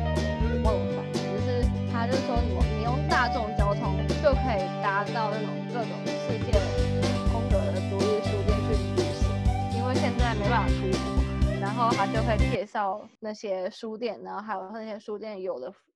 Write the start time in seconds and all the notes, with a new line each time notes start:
Already playing: D#2 D#3 G3 A#3 D#4 A#4
0.05 D#5
0.15 D#3 G3 A#3 D#4 A#4, snare, closed hi-hat
0.40 D#2 G3 A#3 D#4 B4, kick
0.45 A#4
0.53 A#3 D#4 A#4
0.65 G2 D3 G3 B3 D4 B4, kick, closed hi-hat
0.90 D3 G3 B3 D4 B4
1.14 G2 D3 G3 B3 D4 B4, snare, closed hi-hat
1.38 G2 G3 B3 D4 B4
1.62 G2 D4, kick, closed hi-hat
1.75 G3 B3 D4 B4
1.87 G3 B3 D4 B4
2.11 G2 D3 G3 B3 D4 B4, snare, closed hi-hat
2.36 E2 G3 B3 D4 B4, kick
2.49 G3 B3 D4 B4
2.60 D2 D3 G3 D4 G4 A4, kick, closed hi-hat
2.85 D2 G3 D4 G4 A4, snare
3.09 D3 G3 D4 G4 A4 F#5, snare, closed hi-hat
3.34 G3 D4 G4 A4
3.58 D3 D4 E5, kick, closed hi-hat
3.71 D4 G4 A4
3.83 D2 D3 G3 D4 G4 A4
3.99 D5
4.08 D3 G3 D4 G4 A4, snare, closed hi-hat
4.32 D2 G3 D4 G4 A4 G5, kick
4.45 D4 G4 A4
4.58 D3 G3 D4 G4 A4
4.82 G3 D4 G4 A4
5.06 D3 G3 D4 G4 A4
5.32 G3 D4 G4 A4
5.55 D4
5.69 D4 G4 A4
5.81 D3 G3 D4 G4 A4
6.06 D3 G3 D4 G4 A4, snare
6.29 G3 D4 G4, mid tom
6.33 A4
6.41 D4 G4 A4, floor tom
6.53 G1 G2 D3 G3 B3 D4 G4 B4, kick, crash, tambourine
6.77 G1 G3 B3 D4 G4, kick, open hi-hat, tambourine
6.81 G4
7.02 G2 D3 G3 B3 D4 G4 D5, snare, open hi-hat, tambourine
7.14 G3 B3 D4 G4, tambourine
7.25 G1 G3 B3 G4, kick, open hi-hat
7.30 D4 G4
7.50 G2 E5, kick, open hi-hat
7.62 G3 B3 D4 G4
7.75 G3 B3 D4 G4, open hi-hat, tambourine
7.99 G2 D3 G3 B3 D4 G4 D5, snare, open hi-hat, tambourine
8.23 G1 G3 G4 E5, open hi-hat, tambourine
8.27 B3 D4 G4
8.37 G3 B3 D4 G4
8.48 G1 G2 D3 G3 B3 D4 G4 D5, kick, open hi-hat, tambourine
8.72 G1 G3 B3 D4 G4, kick, open hi-hat, tambourine
8.96 G2 D3 G3 B3 D4 G4, snare, open hi-hat, tambourine
9.10 G3 B3 D4 G4, tambourine
9.20 G1 G3 G4 D5, kick, open hi-hat
9.24 B3 D4 G4
9.45 G1 G5, kick, open hi-hat
9.60 G3 B3 D4 G4
9.70 G2 G3 B3 D4, open hi-hat, tambourine
9.74 G4
9.94 G2 D3 G3 B3 D4 G4, snare, open hi-hat, tambourine
10.19 C2 C3 G3 C4 E4 G4, kick, tambourine, crash
10.31 C4 E4 G4
10.44 C2 C3 G3 C4 E4 G4 C5, tambourine
10.68 C2 G3 C4 E4 G4, kick, open hi-hat, tambourine
10.92 C3 G3 C4 E4 G4 D5, snare, open hi-hat, tambourine
11.05 C4 E4 G4, tambourine
11.17 C2 G3 C4 E4 G4, kick, open hi-hat
11.42 C3 E5, kick, open hi-hat
11.54 C4 E4 G4
11.66 G3 C4 E4 G4, open hi-hat, tambourine
11.90 C3 G3 C4 E4 G4 D5, snare, open hi-hat, tambourine
12.15 C2 G3 C4 E4 G4, snare, open hi-hat, tambourine
12.26 C4 E4 G4
12.39 C2 C3 G3 C4 E4 G4 C5, kick, open hi-hat, tambourine